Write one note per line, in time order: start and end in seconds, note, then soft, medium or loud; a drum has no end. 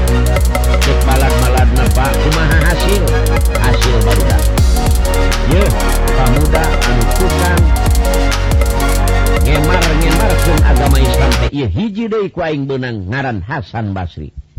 0.07 0.62 B1 loud
0.07 0.62 B3 medium
0.07 0.62 F#4 medium
0.07 0.22 A#4 medium
0.07 0.62 A#4 medium
0.07 0.62 D#5 medium
0.07 0.62 A#5 loud
0.07 closed hi-hat medium
0.26 0.33 D#5 medium
0.26 closed hi-hat medium
0.36 kick medium
0.36 cross-stick medium
0.36 closed hi-hat soft
0.41 closed hi-hat medium
0.45 closed hi-hat medium
0.55 0.62 F#5 medium
0.55 cross-stick medium
0.55 closed hi-hat medium
0.64 1.28 B1 medium
0.64 1.28 B3 medium
0.64 1.28 F#4 medium
0.64 1.28 A#4 medium
0.64 1.28 D#5 medium
0.64 0.93 D#5 medium
0.64 1.28 C#6 loud
0.64 closed hi-hat medium
0.74 cross-stick medium
0.83 clap loud
0.83 closed hi-hat medium
1.01 closed hi-hat medium
1.11 closed hi-hat medium
1.16 closed hi-hat medium
1.20 closed hi-hat medium
1.30 1.56 B1 loud
1.30 1.40 B3 loud
1.30 1.40 F#4 medium
1.30 1.40 A#4 medium
1.30 1.40 D#5 medium
1.30 1.40 B5 loud
1.30 closed hi-hat medium
1.39 closed hi-hat soft
1.42 closed hi-hat medium
1.45 closed hi-hat medium
1.58 2.12 G#1 loud
1.58 2.12 B3 medium
1.58 2.12 F#4 medium
1.58 2.12 A#4 medium
1.58 2.12 D#5 medium
1.58 2.12 G#5 loud
1.58 kick loud
1.58 closed hi-hat medium
1.76 1.90 F#5 medium
1.76 closed hi-hat medium
1.86 kick medium
1.86 closed hi-hat soft
1.91 closed hi-hat medium
1.95 closed hi-hat medium
2.05 2.12 C#5 medium
2.05 closed hi-hat medium
2.14 2.78 G#1 loud
2.14 2.78 B3 medium
2.14 2.78 F#4 medium
2.14 2.28 A#4 loud
2.14 2.78 A#4 medium
2.14 2.78 D#5 medium
2.14 2.78 B5 loud
2.14 closed hi-hat medium
2.33 clap loud
2.33 closed hi-hat medium
2.51 2.65 C#5 loud
2.51 kick loud
2.51 closed hi-hat medium
2.61 cross-stick medium
2.61 closed hi-hat medium
2.66 closed hi-hat medium
2.70 closed hi-hat medium
2.80 3.06 G#1 loud
2.80 2.90 B3 loud
2.80 2.90 F#4 medium
2.80 2.90 A#4 medium
2.80 2.90 D#5 medium
2.80 2.90 A#5 loud
2.80 closed hi-hat medium
2.89 closed hi-hat medium
2.92 closed hi-hat medium
2.95 closed hi-hat medium
3.08 3.62 G#1 loud
3.08 3.62 B3 medium
3.08 3.62 F#4 medium
3.08 3.22 A#4 medium
3.08 3.62 A#4 medium
3.08 3.62 D#5 medium
3.08 3.62 G#5 loud
3.08 closed hi-hat medium
3.26 3.33 A#4 medium
3.26 closed hi-hat medium
3.36 kick medium
3.36 cross-stick medium
3.36 closed hi-hat soft
3.41 closed hi-hat medium
3.45 closed hi-hat medium
3.55 cross-stick medium
3.55 closed hi-hat medium
3.64 4.28 G#1 medium
3.64 4.28 B3 medium
3.64 4.28 F#4 medium
3.64 4.28 A#4 medium
3.64 3.78 A#4 medium
3.64 4.28 D#5 medium
3.64 4.28 B5 loud
3.64 closed hi-hat medium
3.74 cross-stick medium
3.83 clap loud
3.83 closed hi-hat medium
3.83 swell medium
4.01 closed hi-hat medium
4.11 clap soft
4.11 closed hi-hat medium
4.16 closed hi-hat medium
4.20 4.58 C#5 loud
4.20 closed hi-hat medium
4.30 4.56 G#1 loud
4.30 4.40 B3 loud
4.30 4.40 F#4 medium
4.30 4.40 A#4 medium
4.30 4.40 D#5 medium
4.30 4.40 A#5 loud
4.30 kick medium
4.30 closed hi-hat medium
4.39 closed hi-hat medium
4.42 closed hi-hat medium
4.45 closed hi-hat medium
4.56 5.12 D#1 loud
4.56 5.11 F#3 medium
4.56 5.11 A#3 medium
4.56 5.12 C#4 medium
4.56 5.12 F#4 medium
4.56 5.12 A#4 medium
4.56 5.12 D#5 medium
4.56 5.13 F5 medium
4.56 5.12 A#5 loud
4.56 kick loud
4.56 closed hi-hat medium
4.56 crash medium
4.76 4.90 F#5 medium
4.76 closed hi-hat medium
4.86 kick medium
4.86 closed hi-hat medium
4.91 closed hi-hat medium
4.95 closed hi-hat medium
5.05 5.12 C#5 medium
5.05 closed hi-hat medium
5.12 5.78 D#1 loud
5.12 5.67 F#3 medium
5.12 5.68 A#3 medium
5.12 5.78 C#4 medium
5.12 5.69 C#4 medium
5.12 5.78 F#4 medium
5.12 5.28 A#4 medium
5.12 5.78 A#4 medium
5.12 5.78 D#5 medium
5.12 5.69 F5 loud
5.12 5.78 A#5 loud
5.12 closed hi-hat medium
5.33 clap loud
5.33 closed hi-hat medium
5.51 5.65 C#5 loud
5.51 kick loud
5.51 closed hi-hat medium
5.61 cross-stick medium
5.61 closed hi-hat medium
5.66 5.86 F#3 medium
5.66 closed hi-hat medium
5.70 5.87 A#3 medium
5.70 5.87 C#4 medium
5.70 5.87 F4 medium
5.70 closed hi-hat medium
5.80 6.06 D#1 loud
5.80 5.90 C#4 loud
5.80 5.90 F#4 medium
5.80 5.90 A#4 medium
5.80 5.90 D#5 medium
5.80 5.90 C#6 loud
5.80 closed hi-hat medium
5.88 6.04 F#3 medium
5.88 6.05 A#3 medium
5.88 6.06 C#4 medium
5.88 6.06 F4 medium
5.88 open hi-hat medium
5.92 closed hi-hat medium
5.95 closed hi-hat medium
6.06 6.62 D#1 loud
6.06 6.61 F#3 medium
6.06 6.61 A#3 medium
6.06 6.62 C#4 medium
6.06 6.62 F#4 medium
6.06 6.62 A#4 medium
6.06 6.22 A#4 loud
6.06 6.62 D#5 medium
6.06 6.63 F5 medium
6.06 6.62 A#5 loud
6.06 closed hi-hat medium
6.26 6.33 D#5 medium
6.26 closed hi-hat medium
6.36 6.42 D#5 medium
6.36 kick medium
6.36 cross-stick medium
6.36 closed hi-hat soft
6.41 closed hi-hat medium
6.45 closed hi-hat medium
6.55 6.62 F#5 medium
6.55 cross-stick medium
6.55 closed hi-hat medium
6.62 7.28 D#1 loud
6.62 7.17 F#3 loud
6.62 7.18 A#3 medium
6.62 7.28 C#4 medium
6.62 7.19 C#4 medium
6.62 7.28 F#4 medium
6.62 7.28 A#4 medium
6.62 7.28 D#5 medium
6.62 6.93 D#5 medium
6.62 7.28 A#5 loud
6.62 closed hi-hat medium
6.66 7.19 F5 loud
6.74 cross-stick medium
6.83 clap loud
6.83 closed hi-hat medium
7.01 closed hi-hat medium
7.11 closed hi-hat medium
7.16 7.36 F#3 medium
7.16 closed hi-hat medium
7.20 7.37 A#3 medium
7.20 7.37 C#4 medium
7.20 7.37 F4 medium
7.20 closed hi-hat medium
7.30 7.56 D#2 loud
7.30 7.40 C#4 loud
7.30 7.40 F#4 medium
7.30 7.40 A#4 medium
7.30 7.40 D#5 medium
7.30 7.40 C#6 loud
7.30 closed hi-hat medium
7.38 7.55 F#3 medium
7.38 7.55 A#3 medium
7.38 7.56 C#4 medium
7.38 7.56 F4 loud
7.38 open hi-hat medium
7.42 closed hi-hat medium
7.45 closed hi-hat medium
7.56 8.12 F#1 loud
7.56 8.11 G#3 medium
7.56 8.11 A#3 medium
7.56 8.12 C#4 medium
7.56 8.12 F#4 medium
7.56 8.12 A#4 medium
7.56 8.12 F5 medium
7.56 8.13 F5 medium
7.56 8.12 A#5 loud
7.56 kick loud
7.56 closed hi-hat medium
7.76 7.90 F#5 medium
7.76 closed hi-hat medium
7.86 kick medium
7.86 closed hi-hat soft
7.91 closed hi-hat medium
7.95 closed hi-hat medium
8.05 8.12 C#5 medium
8.05 closed hi-hat medium
8.12 8.78 F#1 loud
8.12 8.67 G#3 medium
8.12 8.68 A#3 medium
8.12 8.78 C#4 medium
8.12 8.69 C#4 medium
8.12 8.78 F#4 medium
8.12 8.28 A#4 medium
8.12 8.78 A#4 medium
8.12 8.78 F5 medium
8.12 8.78 A#5 loud
8.12 closed hi-hat medium
8.16 8.69 F5 loud
8.32 clap loud
8.32 closed hi-hat medium
8.51 8.65 C#5 loud
8.51 kick loud
8.51 closed hi-hat medium
8.61 cross-stick medium
8.61 closed hi-hat medium
8.66 8.86 G#3 medium
8.66 closed hi-hat medium
8.70 8.87 A#3 medium
8.70 8.87 C#4 medium
8.70 8.87 F4 medium
8.70 closed hi-hat medium
8.80 9.06 F#1 loud
8.80 8.90 C#4 loud
8.80 8.90 F#4 medium
8.80 8.90 A#4 medium
8.80 8.90 F5 medium
8.80 8.90 C#6 loud
8.80 closed hi-hat medium
8.88 9.04 G#3 medium
8.88 9.05 A#3 medium
8.88 9.06 C#4 medium
8.88 9.06 F4 medium
8.88 open hi-hat medium
8.92 closed hi-hat medium
8.95 closed hi-hat medium
9.06 9.62 F#1 loud
9.06 9.61 G#3 medium
9.06 9.61 A#3 medium
9.06 9.62 C#4 medium
9.06 9.62 F#4 medium
9.06 9.22 A#4 medium
9.06 9.62 A#4 medium
9.06 9.62 F5 medium
9.06 9.62 A#5 loud
9.06 closed hi-hat medium
9.10 9.63 F5 medium
9.26 9.33 A#4 medium
9.26 closed hi-hat medium
9.36 kick medium
9.36 cross-stick medium
9.36 closed hi-hat soft
9.41 closed hi-hat medium
9.45 closed hi-hat medium
9.55 cross-stick medium
9.55 closed hi-hat medium
9.62 10.09 F#1 loud
9.62 10.17 G#3 medium
9.62 10.18 A#3 medium
9.62 10.09 C#4 medium
9.62 10.19 C#4 medium
9.62 10.09 F#4 medium
9.62 9.78 A#4 loud
9.62 10.09 A#4 medium
9.62 10.09 F5 medium
9.62 10.09 A#5 loud
9.62 closed hi-hat medium
9.66 10.19 F5 loud
9.74 cross-stick medium
9.83 clap loud
9.83 closed hi-hat medium
10.01 closed hi-hat medium
10.11 10.28 F#1 medium
10.11 10.28 C#4 medium
10.11 10.28 F#4 medium
10.11 10.28 A#4 medium
10.11 10.28 F5 medium
10.11 10.28 G#5 medium
10.11 clap soft
10.11 closed hi-hat soft
10.16 10.36 G#3 medium
10.16 closed hi-hat medium
10.20 10.37 A#3 medium
10.20 10.37 C#4 medium
10.20 10.37 F4 medium
10.20 10.58 C#5 medium
10.20 closed hi-hat medium
10.30 10.56 F#1 loud
10.30 10.56 C#4 loud
10.30 10.56 F#4 medium
10.30 10.56 A#4 medium
10.30 10.56 F5 medium
10.30 10.56 G#5 loud
10.30 closed hi-hat medium
10.38 10.55 G#3 medium
10.38 10.55 A#3 medium
10.38 10.56 C#4 medium
10.38 10.56 F4 loud
10.38 open hi-hat medium
10.42 closed hi-hat medium
10.45 closed hi-hat medium
10.56 11.12 B1 loud
10.56 11.11 F#3 medium
10.56 11.12 B3 medium
10.56 11.13 D#4 medium
10.56 11.12 F#4 medium
10.56 11.12 D#5 medium
10.56 kick loud
10.56 closed hi-hat medium
10.76 10.90 F#5 medium
10.76 closed hi-hat medium
10.86 kick medium
10.86 closed hi-hat soft
10.91 closed hi-hat medium
10.95 closed hi-hat medium
11.05 11.12 C#5 medium
11.05 closed hi-hat medium
11.12 11.50 B1 loud
11.12 11.50 F#3 medium
11.12 11.50 B3 medium
11.12 11.50 C#4 medium
11.12 11.50 F#4 medium
11.12 11.50 A#4 medium
11.12 11.28 A#4 medium
11.12 11.50 A#4 medium
11.12 11.50 D#5 medium
11.12 11.50 C#6 loud
11.12 closed hi-hat medium
11.16 11.50 D#4 loud
11.33 clap loud
11.33 closed hi-hat medium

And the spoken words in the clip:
Cek balad-baladna Pak. Kumaha hasil? Hasil barudak ye pamuda anu tukang ngemar-ngemarkan agama Islam teh hiji deui ku aing ngaran Hasan Basri.